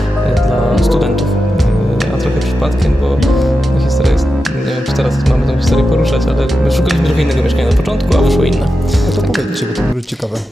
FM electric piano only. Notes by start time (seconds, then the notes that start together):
Already playing: F3 C4 D#4 G4 G#4 C5
0.16 D#5
0.37 F5
0.58 C5
0.72 G3 D4
0.76 E4 F4
0.81 A4 A#4
0.89 B4
3.18 C3 A#3
3.23 C#4 E4
3.28 C5
5.64 A#2 A#3
5.69 C#4 G#4
5.74 C5
8.08 F3 C4
8.13 D#4 G4
8.19 G#4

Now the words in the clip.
e, dla studentów, mhm. a trochę przypadkiem, bo historia jest, nie wiem czy teraz mamy tą historię poruszać, ale szukaliśmy trochę innego mieszkania na początku, a wyszło inne. A to tak. powiedzcie, bo to może być ciekawe.